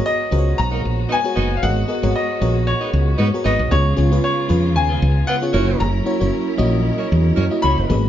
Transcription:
Already playing: string section G#3 B3 F#4, fm electric piano B3 F#4 G#4 A#4 C#5
0.06 grand piano D#5
0.31 fretless electric bass C#2, fm electric piano B3 F#4 G#4 A#4 C5
0.38 fm electric piano C#5
0.58 fretless electric bass B1, grand piano A#5
0.71 horn section A#3 D#4 F#4 A#4
0.85 fretless electric bass A#1
1.09 horn section B3 D#4 F#4 B4, grand piano G#5
1.24 fm electric piano B3 F#4 G#4 A#4 C#5
1.36 fretless electric bass F#1, horn section B3 D#4 F#4 B4
1.57 grand piano F5
1.62 fretless electric bass G#1, fm electric piano B3 F#4 G#4 A#4 D#5, grand piano F#5
1.88 fm electric piano B3 F#4 G#4 A#4 D#5
2.02 fretless electric bass G#1, fm electric piano B3 F#4 G#4 A#4 C#5
2.16 grand piano D#5
2.41 fretless electric bass A#1, fm electric piano B3 F#4 G#4 A#4 C#5
2.67 grand piano C#5
2.81 horn section B3 D#4 F#4 B4
2.93 fretless electric bass C#2
3.18 fretless electric bass G#2, horn section B3 D#4 F#4 B4
3.34 fm electric piano B3 F#4 G#4 A#4 C#5
3.44 fretless electric bass G#1, horn section B3 D#4 F#4 B4, grand piano D#5
3.59 fretless electric bass B1
3.71 fretless electric bass C#2, string section C#3 F4, fm electric piano B3 C#4 F4 G#4 C#5, grand piano C#5
3.96 fretless electric bass C#2, fm electric piano B3 C#4 F4 G#4 C#5
4.11 fm electric piano B3 C#4 F4 G#4 B4
4.24 grand piano C#5
4.48 fretless electric bass F2, fm electric piano B3 C#4 F4 G#4 B4
4.76 fretless electric bass D#2, grand piano G#5
4.89 horn section B3 F4 G#4 B4
5.02 fretless electric bass C#2
5.27 horn section B3 F4 G#4 B4, grand piano F#5
5.42 fm electric piano B3 C#4 F4 G#4 C#5
5.52 fretless electric bass F#1, string section F#3 C#4 E4 A#4, fm electric piano A#3 C#4 E4 F#4 C#5, horn section C#4 F#4 A#4 C#5
5.80 fretless electric bass F#1, grand piano A#5
6.05 fm electric piano A#3 C#4 E4 F#4 C#5
6.20 fretless electric bass F#1, fm electric piano A#3 C#4 E4 F#4 C#5
6.58 fretless electric bass A#1, fm electric piano A#3 C#4 E4 F#4 D#5
6.98 horn section C#4 F#4 A#4 C#5
7.12 fretless electric bass E2
7.36 fretless electric bass F#2, horn section C#4 F#4 A#4 C#5
7.50 fm electric piano A#3 C#4 E4 F#4 D#5
7.62 fretless electric bass C#2, horn section A#3 C#4 F#4 C#5, grand piano B5
7.78 fretless electric bass F#1
7.89 fretless electric bass G#1, string section G#3 C#4 F#4, fm electric piano A#3 C#4 F#4 G#4 B4

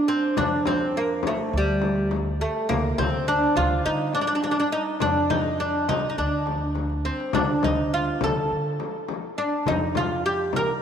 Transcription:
0.08 oud C4, darbuka ka
0.37 upright bass F2, oud D4, frame drum, darbuka dum
0.65 oud C4, frame drum
0.97 oud A#3
1.23 frame drum
1.27 oud A3
1.53 upright bass D2
1.57 oud G3
1.82 darbuka tek, frame drum
2.11 darbuka tek, frame drum
2.27 darbuka ka
2.41 oud A3
2.69 upright bass D2, oud A#3, frame drum, darbuka dum
2.98 upright bass D2, oud C4, frame drum, darbuka dum
3.28 oud D4
3.56 upright bass D2, oud F4, frame drum, darbuka dum
3.85 upright bass D3, oud D#4
4.13 oud D4, darbuka tek, frame drum
4.21 oud D4
4.27 oud D4
4.35 oud D4
4.43 oud D4, darbuka tek, frame drum
4.51 oud D4
4.60 oud D4
4.72 oud D#4, darbuka ka
5.00 upright bass F2, oud D4, frame drum, darbuka dum
5.16 darbuka ka
5.30 oud D#4, frame drum, darbuka dum
5.60 oud D4
5.88 oud D#4, frame drum, darbuka dum
6.10 oud D#4
6.18 upright bass D2, oud D4, darbuka ka
6.46 darbuka tek, frame drum
6.75 darbuka tek, frame drum
6.90 darbuka ka
7.05 oud C4, darbuka tek
7.20 darbuka ka
7.33 upright bass D2, oud D4, frame drum, darbuka dum
7.63 upright bass D2, oud D#4, frame drum, darbuka dum
7.94 oud F4
8.21 upright bass D2, oud A4, frame drum, darbuka dum
8.51 upright bass D3
8.80 darbuka tek, frame drum
9.08 darbuka tek, frame drum
9.22 darbuka ka
9.37 oud D4, darbuka ka
9.66 upright bass F2, oud D#4, darbuka dum, frame drum
9.95 oud F4, darbuka dum, frame drum
10.26 oud G4
10.53 oud A#4, frame drum, darbuka dum

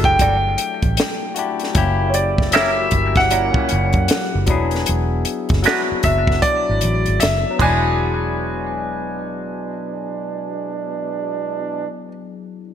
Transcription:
Already playing: fingered electric bass F#1, tine electric piano F#3 A3 D4 E4 F#4 G4 G#4 A4
0.04 grand piano G5, kick, closed hi-hat
0.19 fingered electric bass G1, clean electric guitar G3 D4 F#4 A4, kick, closed hi-hat
0.58 closed hi-hat
0.82 fingered electric bass A1, kick, closed hi-hat
0.97 snare, closed hi-hat
1.34 tine electric piano A3 D4 E4 F#4, closed hi-hat
1.39 tine electric piano G4
1.59 closed hi-hat
1.64 snare
1.73 fingered electric bass F#1, tine electric piano F#3 G3 C#4 E4, kick, closed hi-hat
1.78 tine electric piano A#3 G4
2.00 trombone section C#3 A#3 E4
2.10 grand piano C#5, closed hi-hat
2.14 trombone section C#3 E3 G4, grand piano D5
2.38 kick, snare
2.51 tine electric piano F#3 A#3 C#4 E4, clean electric guitar G3 C#4 E4 A#4, grand piano E5, closed hi-hat
2.56 tine electric piano G4, snare
2.77 trombone section C#3 A#3 F#4
2.91 fingered electric bass G1, kick, closed hi-hat
3.15 trombone section C#3 A#3 E4, grand piano F#5, kick, snare, closed hi-hat
3.30 trombone section A#2 G3 C#4, clean electric guitar G3 C#4 E4 A#4, closed hi-hat
3.54 kick
3.69 fingered electric bass F#1, closed hi-hat
3.93 fingered electric bass F#2, kick, closed hi-hat
4.08 snare, closed hi-hat
4.35 fingered electric bass F#1
4.46 fingered electric bass E1, tine electric piano F#3 B3 D4 E4, kick, closed hi-hat
4.51 tine electric piano G#4
4.71 closed hi-hat
4.75 snare
4.86 fingered electric bass E1, closed hi-hat
5.25 closed hi-hat
5.49 fingered electric bass F#1, kick, closed hi-hat
5.53 snare
5.63 tine electric piano F#3 B3 D4 E4, clean electric guitar G#3 D4, closed hi-hat
5.67 clean electric guitar F#4 B4, tine electric piano F#4, snare
5.92 muted fingered electric bass stroke
6.03 fingered electric bass F#1, grand piano E5, kick, closed hi-hat
6.27 kick, snare
6.42 grand piano D5, kick, closed hi-hat
6.69 fingered electric bass G#1
6.81 fingered electric bass A1, closed hi-hat
7.06 fingered electric bass G#1, closed hi-hat
7.20 fingered electric bass F#1, grand piano E5, snare, closed hi-hat
7.50 tine electric piano F#3
7.55 clean electric guitar G#3, tine electric piano B3
7.59 fingered electric bass E1, trombone section B2 G#3 D4, tine electric piano D4, clean electric guitar D4 F#4, grand piano G#5, kick, crash
7.64 tine electric piano E4, clean electric guitar B4
7.69 tine electric piano G#4

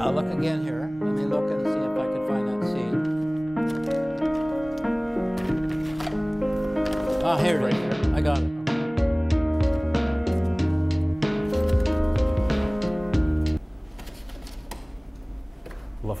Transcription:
Already playing: upright piano A#3 C#4 D#4
0.05 upright piano F#3
0.38 upright piano D#3
1.01 upright piano G#3
1.31 upright piano C4
1.65 upright piano D#4
1.96 upright piano C4
2.28 upright piano G#3
2.61 upright piano F3
2.93 upright piano D#3
3.56 upright piano A#3
3.87 upright piano C#4
4.21 upright piano D#4
4.51 upright piano C#4
4.84 upright piano A#3
5.16 upright piano F#3
5.48 upright piano D#3
6.12 upright piano G#3
6.42 upright piano C4
6.76 upright piano D#4
7.07 upright piano C4
7.39 upright piano G#3
7.71 upright piano F3, snare
7.91 snare
8.03 analog synth bass D#2, upright piano D#3, kick, closed hi-hat
8.36 closed hi-hat
8.67 upright piano A#3, cross-stick, snare, closed hi-hat
8.97 analog synth bass D#2, upright piano C#4, kick, closed hi-hat
9.30 upright piano D#4, kick, closed hi-hat
9.61 upright piano C#4, kick, closed hi-hat
9.83 analog synth bass D#2
9.94 analog synth bass C#2, upright piano A#3, cross-stick, snare, closed hi-hat
10.27 analog synth bass E2, upright piano F#3, closed hi-hat
10.59 analog synth bass F2, upright piano D#3, closed hi-hat
10.91 closed hi-hat
11.22 upright piano G#3, cross-stick, snare, closed hi-hat
11.42 analog synth bass D#2
11.52 analog synth bass D#2, upright piano C4, closed hi-hat
11.73 kick
11.86 upright piano D#4, closed hi-hat
12.16 upright piano C4, kick, closed hi-hat
12.37 analog synth bass C#2, kick
12.50 upright piano G#3, cross-stick, snare, closed hi-hat
12.82 upright piano F3, closed hi-hat
13.14 analog synth bass D#2, upright piano D#3, kick, closed hi-hat
13.46 closed hi-hat

